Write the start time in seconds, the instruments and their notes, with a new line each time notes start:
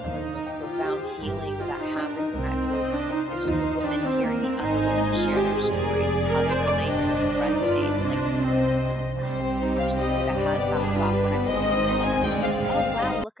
0.07 double bass section D#2, cello section D#2, viola section D#4
0.46 violin section G4 D#5 G5
0.65 viola section F4
0.84 viola section G4, violin section C5 D#5 G5
1.03 viola section G#4
1.22 double bass section G1, cello section G2, viola section G4, violin section A#4
1.60 viola section F4, violin section C5 D#5 G5
1.79 viola section D#4
1.97 viola section D4, violin section A#4 D#5 G5
2.17 viola section D#4
2.35 cello section C2, double bass section C2, viola section C4
2.73 violin section D#5 G5
2.92 viola section D4
3.10 viola section D#4, violin section C5 D#5 G5
3.29 viola section F4
3.47 cello section D#2, double bass section D#2, viola section D#4, violin section C5
3.83 viola section D4, violin section G4 C5 G5
4.04 viola section C4
4.22 viola section A#3, violin section A#4 C5 G5
4.42 viola section C4
4.59 double bass section G#1, cello section G#2, viola section D#4, violin section C5 G#5
4.97 violin section D#5
5.16 viola section F4
5.35 viola section G4, violin section C5
5.53 viola section G#4
5.72 double bass section F1, cello section F2, viola section G#4, violin section A#4 D5 G#5
6.11 violin section G#4
6.29 viola section A#4
6.49 viola section C5
6.67 viola section D5
6.85 double bass section G1, cello section G2, viola section D4, violin section G4 C5 D#5
7.24 violin section D5
7.43 viola section D#4
7.62 double bass section G1, cello section G2, viola section F4, violin section B4 D5
7.82 viola section D4
8.01 double bass section C2, cello section C3, viola section D4, violin section C5 D#5
8.42 viola section C4, violin section C5 D#5
9.20 double bass section C2, cello section C3, viola section G3 C4, violin section G3 G4 C5
9.40 violin section C4
9.60 violin section D#4
9.79 violin section C4 F5
9.97 violin section G3 D#5
10.18 violin section C4
10.35 double bass section G1, cello section G2, violin section G3 D5, viola section D4
10.56 violin section B3
10.73 violin section D4 B4
10.81 violin section G#4
10.88 violin section B4
10.94 violin section F4
11.13 violin section D4
11.32 violin section B3
11.48 double bass section G#1, cello section G#2, viola section D#3 C4, violin section G#3 C5 D#5
11.69 violin section C4
11.87 violin section D#4
12.04 violin section C4 G#5
12.23 cello section D2, double bass section D2, violin section G#3 D5 G5, viola section G#3
12.42 violin section C4 F5
12.61 double bass section G1, cello section G2, violin section G3 C5 F5
12.82 violin section C4
13.01 viola section G3, violin section D#4 D#5